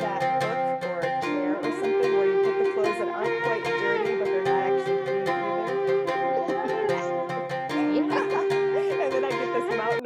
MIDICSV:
0, 0, Header, 1, 3, 480
1, 0, Start_track
1, 0, Tempo, 807537
1, 728, Time_signature, 4, 2, 24, 8
1, 5940, End_track
2, 0, Start_track
2, 0, Title_t, "Horsehead fiddle"
2, 0, Program_c, 0, 110
2, 0, Note_on_c, 0, 70, 86
2, 258, Note_off_c, 0, 70, 0
2, 730, Note_on_c, 0, 62, 78
2, 963, Note_on_c, 0, 67, 106
2, 972, Note_off_c, 0, 62, 0
2, 1691, Note_on_c, 0, 65, 86
2, 1700, Note_off_c, 0, 67, 0
2, 1927, Note_on_c, 0, 70, 95
2, 1936, Note_off_c, 0, 65, 0
2, 2168, Note_off_c, 0, 70, 0
2, 2172, Note_on_c, 0, 70, 97
2, 2407, Note_on_c, 0, 67, 98
2, 2416, Note_off_c, 0, 70, 0
2, 3135, Note_on_c, 0, 65, 83
2, 3144, Note_off_c, 0, 67, 0
2, 3379, Note_on_c, 0, 67, 100
2, 3388, Note_off_c, 0, 65, 0
2, 3601, Note_off_c, 0, 67, 0
2, 3604, Note_on_c, 0, 65, 65
2, 3658, Note_on_c, 0, 67, 60
2, 3667, Note_off_c, 0, 65, 0
2, 3707, Note_on_c, 0, 65, 59
2, 3716, Note_off_c, 0, 67, 0
2, 3753, Note_on_c, 0, 67, 61
2, 3762, Note_off_c, 0, 65, 0
2, 3796, Note_on_c, 0, 65, 61
2, 3805, Note_off_c, 0, 67, 0
2, 3848, Note_on_c, 0, 67, 65
2, 3857, Note_off_c, 0, 65, 0
2, 3901, Note_on_c, 0, 65, 63
2, 3910, Note_off_c, 0, 67, 0
2, 3941, Note_on_c, 0, 67, 71
2, 3950, Note_off_c, 0, 65, 0
2, 4002, Note_on_c, 0, 65, 70
2, 4010, Note_off_c, 0, 67, 0
2, 4045, Note_on_c, 0, 67, 71
2, 4054, Note_off_c, 0, 65, 0
2, 4092, Note_on_c, 0, 65, 80
2, 4101, Note_off_c, 0, 67, 0
2, 4329, Note_off_c, 0, 65, 0
2, 4574, Note_on_c, 0, 62, 87
2, 4803, Note_on_c, 0, 67, 87
2, 4812, Note_off_c, 0, 62, 0
2, 5491, Note_off_c, 0, 67, 0
2, 5491, Note_on_c, 0, 67, 67
2, 5530, Note_on_c, 0, 65, 93
2, 5539, Note_off_c, 0, 67, 0
2, 5770, Note_on_c, 0, 70, 88
2, 5779, Note_off_c, 0, 65, 0
2, 5940, Note_off_c, 0, 70, 0
2, 5940, End_track
3, 0, Start_track
3, 0, Title_t, "Lute"
3, 0, Program_c, 1, 24
3, 0, Note_on_c, 1, 53, 81
3, 6, Note_on_c, 1, 60, 89
3, 99, Note_off_c, 1, 53, 0
3, 103, Note_off_c, 1, 60, 0
3, 121, Note_on_c, 1, 53, 88
3, 129, Note_on_c, 1, 60, 98
3, 221, Note_off_c, 1, 53, 0
3, 225, Note_off_c, 1, 60, 0
3, 241, Note_on_c, 1, 53, 108
3, 246, Note_on_c, 1, 60, 121
3, 436, Note_off_c, 1, 53, 0
3, 439, Note_off_c, 1, 60, 0
3, 483, Note_on_c, 1, 53, 68
3, 490, Note_on_c, 1, 60, 82
3, 582, Note_off_c, 1, 53, 0
3, 585, Note_off_c, 1, 60, 0
3, 605, Note_on_c, 1, 53, 76
3, 613, Note_on_c, 1, 60, 82
3, 703, Note_off_c, 1, 53, 0
3, 707, Note_off_c, 1, 60, 0
3, 727, Note_on_c, 1, 58, 85
3, 733, Note_on_c, 1, 65, 96
3, 919, Note_off_c, 1, 58, 0
3, 923, Note_off_c, 1, 65, 0
3, 969, Note_on_c, 1, 58, 64
3, 976, Note_on_c, 1, 65, 80
3, 1065, Note_off_c, 1, 58, 0
3, 1068, Note_off_c, 1, 65, 0
3, 1090, Note_on_c, 1, 58, 63
3, 1096, Note_on_c, 1, 65, 70
3, 1185, Note_off_c, 1, 58, 0
3, 1188, Note_off_c, 1, 65, 0
3, 1205, Note_on_c, 1, 58, 87
3, 1212, Note_on_c, 1, 65, 98
3, 1399, Note_off_c, 1, 58, 0
3, 1402, Note_off_c, 1, 65, 0
3, 1447, Note_on_c, 1, 58, 57
3, 1456, Note_on_c, 1, 65, 69
3, 1544, Note_off_c, 1, 58, 0
3, 1548, Note_off_c, 1, 65, 0
3, 1571, Note_on_c, 1, 58, 58
3, 1578, Note_on_c, 1, 65, 65
3, 1666, Note_off_c, 1, 58, 0
3, 1669, Note_off_c, 1, 65, 0
3, 1688, Note_on_c, 1, 58, 89
3, 1698, Note_on_c, 1, 65, 97
3, 1880, Note_off_c, 1, 58, 0
3, 1885, Note_off_c, 1, 65, 0
3, 1928, Note_on_c, 1, 58, 64
3, 1935, Note_on_c, 1, 65, 80
3, 2024, Note_off_c, 1, 58, 0
3, 2028, Note_off_c, 1, 65, 0
3, 2043, Note_on_c, 1, 58, 68
3, 2052, Note_on_c, 1, 65, 79
3, 2142, Note_off_c, 1, 58, 0
3, 2146, Note_off_c, 1, 65, 0
3, 2167, Note_on_c, 1, 58, 96
3, 2174, Note_on_c, 1, 65, 101
3, 2360, Note_off_c, 1, 58, 0
3, 2364, Note_off_c, 1, 65, 0
3, 2409, Note_on_c, 1, 58, 70
3, 2416, Note_on_c, 1, 65, 72
3, 2505, Note_off_c, 1, 58, 0
3, 2508, Note_off_c, 1, 65, 0
3, 2527, Note_on_c, 1, 58, 66
3, 2534, Note_on_c, 1, 65, 64
3, 2624, Note_off_c, 1, 58, 0
3, 2627, Note_off_c, 1, 65, 0
3, 2648, Note_on_c, 1, 53, 91
3, 2653, Note_on_c, 1, 60, 94
3, 2840, Note_off_c, 1, 53, 0
3, 2843, Note_off_c, 1, 60, 0
3, 2886, Note_on_c, 1, 53, 72
3, 2895, Note_on_c, 1, 60, 75
3, 2984, Note_off_c, 1, 53, 0
3, 2988, Note_off_c, 1, 60, 0
3, 3007, Note_on_c, 1, 53, 63
3, 3016, Note_on_c, 1, 60, 70
3, 3104, Note_off_c, 1, 53, 0
3, 3109, Note_off_c, 1, 60, 0
3, 3126, Note_on_c, 1, 53, 94
3, 3133, Note_on_c, 1, 60, 99
3, 3320, Note_off_c, 1, 53, 0
3, 3323, Note_off_c, 1, 60, 0
3, 3369, Note_on_c, 1, 53, 61
3, 3376, Note_on_c, 1, 60, 74
3, 3465, Note_off_c, 1, 53, 0
3, 3469, Note_off_c, 1, 60, 0
3, 3491, Note_on_c, 1, 53, 61
3, 3499, Note_on_c, 1, 60, 72
3, 3586, Note_off_c, 1, 53, 0
3, 3590, Note_off_c, 1, 60, 0
3, 3610, Note_on_c, 1, 53, 87
3, 3617, Note_on_c, 1, 60, 103
3, 3802, Note_off_c, 1, 53, 0
3, 3805, Note_off_c, 1, 60, 0
3, 3853, Note_on_c, 1, 53, 67
3, 3860, Note_on_c, 1, 60, 77
3, 3947, Note_off_c, 1, 53, 0
3, 3951, Note_off_c, 1, 60, 0
3, 3971, Note_on_c, 1, 53, 74
3, 3978, Note_on_c, 1, 60, 78
3, 4066, Note_off_c, 1, 53, 0
3, 4070, Note_off_c, 1, 60, 0
3, 4094, Note_on_c, 1, 53, 96
3, 4100, Note_on_c, 1, 60, 100
3, 4284, Note_off_c, 1, 53, 0
3, 4286, Note_off_c, 1, 60, 0
3, 4334, Note_on_c, 1, 53, 68
3, 4338, Note_on_c, 1, 60, 77
3, 4427, Note_off_c, 1, 53, 0
3, 4429, Note_off_c, 1, 60, 0
3, 4455, Note_on_c, 1, 53, 73
3, 4463, Note_on_c, 1, 60, 76
3, 4548, Note_off_c, 1, 53, 0
3, 4552, Note_off_c, 1, 60, 0
3, 4574, Note_on_c, 1, 58, 93
3, 4582, Note_on_c, 1, 65, 98
3, 4763, Note_off_c, 1, 58, 0
3, 4767, Note_off_c, 1, 65, 0
3, 4815, Note_on_c, 1, 58, 73
3, 4824, Note_on_c, 1, 65, 77
3, 4908, Note_off_c, 1, 58, 0
3, 4913, Note_off_c, 1, 65, 0
3, 4932, Note_on_c, 1, 58, 67
3, 4939, Note_on_c, 1, 65, 73
3, 5026, Note_off_c, 1, 58, 0
3, 5030, Note_off_c, 1, 65, 0
3, 5053, Note_on_c, 1, 58, 99
3, 5061, Note_on_c, 1, 65, 102
3, 5243, Note_off_c, 1, 58, 0
3, 5247, Note_off_c, 1, 65, 0
3, 5290, Note_on_c, 1, 58, 65
3, 5300, Note_on_c, 1, 65, 73
3, 5386, Note_off_c, 1, 58, 0
3, 5390, Note_off_c, 1, 65, 0
3, 5413, Note_on_c, 1, 58, 66
3, 5420, Note_on_c, 1, 65, 74
3, 5507, Note_off_c, 1, 58, 0
3, 5510, Note_off_c, 1, 65, 0
3, 5531, Note_on_c, 1, 58, 93
3, 5539, Note_on_c, 1, 65, 100
3, 5722, Note_off_c, 1, 58, 0
3, 5726, Note_off_c, 1, 65, 0
3, 5770, Note_on_c, 1, 58, 75
3, 5778, Note_on_c, 1, 65, 76
3, 5865, Note_off_c, 1, 58, 0
3, 5869, Note_off_c, 1, 65, 0
3, 5887, Note_on_c, 1, 58, 70
3, 5895, Note_on_c, 1, 65, 79
3, 5940, Note_off_c, 1, 58, 0
3, 5940, Note_off_c, 1, 65, 0
3, 5940, End_track
0, 0, End_of_file